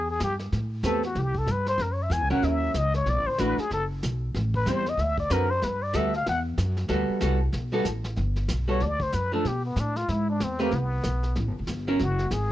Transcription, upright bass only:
Already playing: E2
0.20 G2
0.52 A2
0.83 E2
1.15 C2
1.46 G2
1.78 F#2
2.10 E2
2.21 C#2
2.31 A#1
2.42 D#2
2.74 C#2
3.06 B1
3.17 A1
3.28 F#1
3.39 A1
3.58 muted upright bass stroke
3.71 F#1
4.03 B1
4.35 A1
4.66 E2
4.97 D2
5.30 F#2
5.64 G2
5.94 D2
6.27 E2
6.58 F#2
6.89 D2
7.09 muted upright bass stroke
7.22 C2
7.54 B1
7.85 A1
8.17 G1
8.50 B1
8.81 D2
9.13 F#2
9.45 B2
9.76 A2
10.09 G#2
10.40 E2
10.71 C2
11.05 B1
11.36 A1
11.47 G1
11.59 E1
11.68 G1
12.00 F#1
12.31 G#1

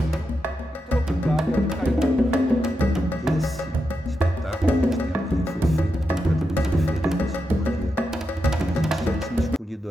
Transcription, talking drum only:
0.00 D#3
1.10 F3
1.25 D#3
1.47 A#3
1.57 G3
1.82 C4
1.87 A#3
1.98 D#4
2.03 C4
2.19 A#3
2.34 C4
2.50 A#3
2.82 G3
2.97 F3
3.27 D#3
4.64 D#4
4.68 C4
4.83 A#3
5.15 G3
5.32 F3
5.55 F3
5.64 D#3
6.11 F3
6.26 D#3
6.41 F3
6.66 F3
6.74 D#3
7.05 F3
7.20 G3
7.51 G3
7.67 A#3
7.98 A#3
8.61 F3
8.77 D#3
9.01 A#3
9.07 G3
9.37 A#3

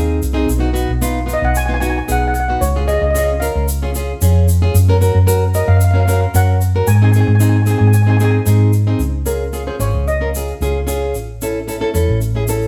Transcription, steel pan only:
1.33 D#5
1.45 F#5
1.57 G#5
1.66 G#5
1.74 G#5
1.80 G#5
1.90 G#5
1.98 G#5
2.12 F#5
2.19 F#5
2.28 F#5
2.34 F#5
2.40 F#5
2.48 F#5
2.61 C#5
2.88 D#5
2.93 D#5
3.02 D#5
3.11 D#5
3.18 D#5
3.23 D#5
3.40 F5
5.55 D#5
5.68 F5
5.77 F5
5.84 F5
5.91 F5
6.00 F5
6.06 F5
6.13 F5
6.21 F5
6.36 F#5
6.87 G#5
6.95 G#5
7.04 G#5
7.12 G#5
7.21 G#5
7.27 G#5
7.35 G#5
7.42 G#5
7.49 G#5
7.56 G#5
7.62 G#5
7.71 G#5
7.78 G#5
7.87 G#5
7.94 G#5
8.02 G#5
8.10 G#5
8.17 G#5
8.24 G#5
8.31 G#5
9.26 A#4
9.67 C5
9.80 C#5
10.08 D#5
12.50 A4

